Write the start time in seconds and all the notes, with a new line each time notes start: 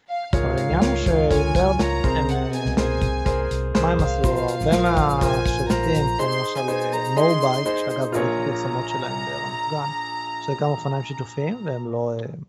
0.09 F5
0.33 C#2 G#2 F4 A#4 C#5 F5, kick, closed hi-hat
0.57 closed hi-hat
0.70 C#2
0.81 C#2 F4 A#4 C#5, snare, closed hi-hat
1.06 C#2, kick, closed hi-hat
1.30 C#2 F4 A#4 C#5 G#5, kick, closed hi-hat
1.55 C#2, kick, closed hi-hat
1.79 C#2 F4 A#4 C#5 A#5, snare, closed hi-hat
2.04 C2 C3 G#4 A#4 C5, kick, closed hi-hat
2.28 F#5, closed hi-hat
2.53 G#5, closed hi-hat
2.65 C2, snare
2.77 C2 G#4 A#4 C5 G#5, snare, closed hi-hat
3.01 C2, kick, closed hi-hat
3.25 C2 G#4 A#4 C5, kick, closed hi-hat
3.51 C2, closed hi-hat
3.74 C2 G#4 A#4 C5, snare, closed hi-hat
3.99 C2 F5, kick, closed hi-hat
4.24 A#1 F4 A#4 C5 F5, kick, closed hi-hat, shaker
4.36 shaker
4.48 closed hi-hat, shaker
4.60 A#1, snare, shaker
4.72 A#1 F4 A#4 C5, snare, closed hi-hat, shaker
4.85 shaker
4.96 A#1, kick, closed hi-hat, shaker
5.10 shaker
5.21 A#1 F4 A#4 C5 G#5, kick, closed hi-hat, shaker
5.34 shaker
5.46 A#1, kick, closed hi-hat, shaker
5.58 shaker
5.70 A#1 F4 A#4 C5 A#5, snare, closed hi-hat, shaker
5.83 shaker
5.95 A#1, closed hi-hat, shaker
6.07 shaker
6.19 D#4 G#4 C5 C6, shaker
6.31 shaker
6.45 shaker
6.56 G#5, shaker
6.68 D#4 G#4 C5, shaker
6.81 shaker
6.93 A#5, shaker
7.05 shaker
7.17 D#4 G#4 D#5 C6, shaker
7.29 shaker
7.41 shaker
7.54 shaker
7.65 D#4 G#4 C5, shaker
7.78 shaker
7.90 shaker
8.02 shaker
8.12 A#1 F4 A#4 A#5, shaker
8.16 C#5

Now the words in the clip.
אבל העניין הוא שעם ברד הם... מה הם עשו? הרבה מהשירותים, כמו למשל מובייק, אה, שאגב ראיתי פרסומות שלהם ברמת גן, שזה גם אופניים שיתופיים והם לא